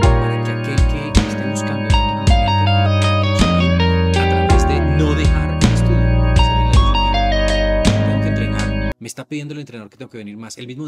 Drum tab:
HH |x-xx-xx-xx-x|x-xx-xx-xx-x|
SD |---o-----o--|---o-----o--|
BD |o-o--oo-----|o-o--oo-----|